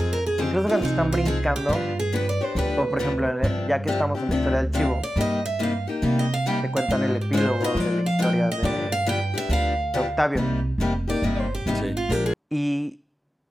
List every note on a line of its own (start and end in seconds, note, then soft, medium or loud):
0.00 0.64 F2 medium
0.00 0.17 F3 medium
0.00 0.17 C4 medium
0.00 0.18 D#4 medium
0.00 0.11 G#4 medium
0.00 0.18 G#4 medium
0.13 0.25 A#4 medium
0.27 0.41 G#4 medium
0.38 0.50 F3 medium
0.38 0.50 C4 medium
0.38 0.51 D#4 medium
0.38 0.67 G4 medium
0.38 0.51 G#4 medium
0.67 0.82 C4 soft
0.67 0.82 D#4 medium
0.67 0.83 F4 medium
0.67 0.82 G#4 medium
0.81 1.51 C2 medium
0.81 1.04 F3 medium
0.81 1.05 C4 medium
0.81 1.05 D#4 medium
0.81 1.11 D#4 medium
0.81 1.05 G#4 medium
1.12 1.26 F4 medium
1.25 1.37 F3 medium
1.25 1.37 C4 medium
1.25 1.38 D#4 medium
1.25 1.38 G#4 medium
1.25 1.54 G#4 medium
1.56 1.70 G4 medium
1.69 2.38 G2 loud
1.69 1.91 D3 medium
1.69 1.91 F3 medium
1.69 1.91 B3 medium
1.69 1.92 D4 medium
1.69 1.92 G4 medium
1.73 1.98 F4 medium
1.99 2.13 G#4 medium
2.13 2.24 D3 medium
2.13 2.24 F3 medium
2.13 2.25 B3 medium
2.13 2.25 D4 medium
2.13 2.25 G4 loud
2.13 2.28 B4 medium
2.29 2.44 D5 medium
2.41 2.56 B3 soft
2.41 2.56 D4 medium
2.41 2.56 G4 medium
2.41 2.57 C5 medium
2.55 3.25 D2 medium
2.55 2.78 D3 medium
2.55 2.78 F3 medium
2.55 2.78 B3 medium
2.55 2.79 D4 medium
2.55 2.79 G4 medium
2.55 3.40 B4 medium
2.99 3.11 D3 medium
2.99 3.11 F3 medium
2.99 3.12 B3 medium
2.99 3.12 D4 medium
2.99 3.12 G4 medium
3.43 4.12 G2 medium
3.43 3.65 C3 medium
3.43 3.65 F3 medium
3.43 3.66 C4 medium
3.43 3.66 D4 medium
3.43 3.66 G4 medium
3.87 3.99 C3 medium
3.87 3.99 F3 medium
3.87 3.99 C4 medium
3.87 3.99 D4 loud
3.87 3.99 G4 loud
4.15 4.30 C4 soft
4.15 4.30 D4 soft
4.15 4.29 G4 medium
4.29 4.99 D2 medium
4.29 4.52 C3 medium
4.29 4.53 F3 medium
4.29 4.53 C4 medium
4.29 4.53 D4 medium
4.29 4.53 G4 medium
4.73 4.85 C3 medium
4.73 4.85 F3 medium
4.73 4.85 C4 medium
4.73 4.86 D4 medium
4.73 4.86 G4 medium
4.73 5.01 F5 medium
5.03 5.17 D5 loud
5.16 5.86 G2 medium
5.16 5.38 C3 medium
5.16 5.39 G3 medium
5.16 5.39 A#3 medium
5.16 5.39 D#4 medium
5.16 5.39 G4 medium
5.21 5.45 D#5 medium
5.46 5.60 E5 medium
5.59 5.71 C3 medium
5.59 5.71 G3 medium
5.59 5.72 A#3 medium
5.59 5.72 D#4 loud
5.59 5.72 G4 loud
5.63 5.89 F5 medium
5.87 6.02 A#3 soft
5.87 6.02 D#4 medium
5.87 6.02 G4 medium
5.87 6.05 G5 medium
6.02 6.25 C3 medium
6.02 6.72 C3 medium
6.02 6.25 G3 medium
6.02 6.25 A#3 medium
6.02 6.25 D#4 medium
6.02 6.25 G4 medium
6.02 6.18 F5 medium
6.19 6.33 D#5 medium
6.34 6.48 F5 medium
6.46 6.58 C3 medium
6.46 6.58 G3 medium
6.46 6.58 A#3 loud
6.46 6.59 D#4 medium
6.46 6.59 G4 loud
6.46 6.75 G5 medium
6.76 6.91 F5 medium
6.88 7.58 G#2 medium
6.88 7.12 G#3 medium
6.88 7.12 D#4 medium
6.88 7.12 F4 medium
6.88 7.13 C5 medium
6.88 7.17 D#5 medium
7.21 7.35 G4 soft
7.33 7.45 G#3 medium
7.33 7.45 D#4 medium
7.33 7.46 F4 medium
7.33 7.46 C5 loud
7.37 7.62 C5 medium
7.60 7.76 D#4 soft
7.60 7.76 F4 medium
7.60 7.76 C5 medium
7.60 7.80 D#5 loud
7.75 8.45 F3 medium
7.75 7.99 G#3 medium
7.75 7.99 D#4 medium
7.75 7.99 F4 medium
7.75 7.99 C5 medium
7.80 8.05 D5 medium
8.06 8.21 F5 medium
8.19 8.31 G#3 medium
8.19 8.31 D#4 medium
8.19 8.32 F4 medium
8.19 8.32 C5 loud
8.19 8.48 G5 medium
8.52 8.65 D#5 loud
8.63 9.32 G2 loud
8.63 8.85 D3 medium
8.63 8.85 F3 medium
8.63 8.86 B3 medium
8.63 8.86 D4 medium
8.63 8.86 G4 medium
8.63 8.91 D5 medium
8.92 9.07 F5 loud
9.06 9.18 D3 loud
9.06 9.18 F3 medium
9.06 9.18 B3 medium
9.06 9.19 D4 loud
9.06 9.19 G4 medium
9.06 9.35 G5 loud
9.34 9.50 B3 medium
9.34 9.50 D4 medium
9.34 9.49 G4 medium
9.34 9.51 E5 loud
9.49 10.19 D2 medium
9.49 9.72 D3 medium
9.49 9.72 F3 medium
9.49 9.72 B3 medium
9.49 9.72 D4 medium
9.49 9.72 G4 medium
9.49 10.19 F5 medium
9.94 10.05 D3 medium
9.94 10.05 F3 medium
9.94 10.05 B3 loud
9.94 10.06 D4 medium
9.94 10.06 G4 loud
10.35 10.70 C2 medium
10.35 10.59 C3 medium
10.35 10.59 G3 medium
10.35 10.59 A#3 medium
10.35 10.59 D#4 medium
10.35 10.59 G4 medium
10.78 11.16 F1 medium
10.78 10.92 C3 medium
10.78 10.92 G3 medium
10.78 10.92 A#3 medium
10.78 10.92 D#4 medium
10.78 10.92 G4 medium
11.08 11.23 A#3 soft
11.08 11.23 D#4 medium
11.08 11.23 G4 medium
11.08 11.25 D5 medium
11.22 11.59 G1 medium
11.22 11.45 C3 medium
11.22 11.46 G3 medium
11.22 11.46 A#3 medium
11.22 11.46 D#4 medium
11.22 11.46 G4 medium
11.22 11.39 D#5 loud
11.39 11.52 C5 medium
11.55 11.67 G4 medium
11.66 12.03 G#1 medium
11.66 11.78 C3 medium
11.66 11.79 G3 medium
11.66 11.79 A#3 medium
11.66 11.79 D#4 medium
11.66 11.95 D#4 medium
11.66 11.79 G4 medium
11.97 12.12 F4 medium
12.09 12.34 A#1 medium
12.09 12.32 F3 medium
12.09 12.32 G#3 medium
12.09 12.32 D4 medium
12.09 12.32 F4 medium
12.09 12.25 G4 medium
12.09 12.32 A#4 medium
12.26 12.34 G#4 medium